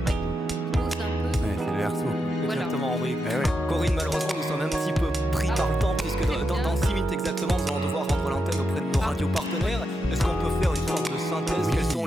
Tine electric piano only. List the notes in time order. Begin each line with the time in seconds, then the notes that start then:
0.06 E3 B3 D#4
0.10 G#4
0.73 E3 B3 D#4
0.77 G#4
1.57 E3 B3 D#4
1.62 G4
1.68 G#4
3.44 D#3 D#4 F#4
3.48 C#5
4.11 D#3 D#4 F#4
4.15 C#5
4.71 D#3 D#4 F#4
4.75 C#5
5.55 D#3 D#4 F#4 C#5
5.98 G3 F4 A4
6.02 B4
6.82 F#3 E4 G#4
6.86 A#4
7.48 F#3 E4 G#4
7.52 C#5
8.09 F#3 E4 G#4
8.13 A#4
10.20 E3 D#4 F#4
10.24 G#4
10.87 E3 D#4 F#4
10.91 G#4
11.47 E3 D#4 F#4
11.51 G#4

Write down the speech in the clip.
bah, qu'il dose un peu son... Ouais, c'est le Verseau, quoi. Voilà. Exactement, oui. Eh ouais. Corinne, malheureusement, nous sommes un petit peu pris Ah, par le temps, puisque dans, dans, six minutes exactement, nous allons devoir rendre l'antenne auprès de nos Ah, radios partenaires. Est-ce qu'on peut faire une sorte de synthèse Oui, Quels sont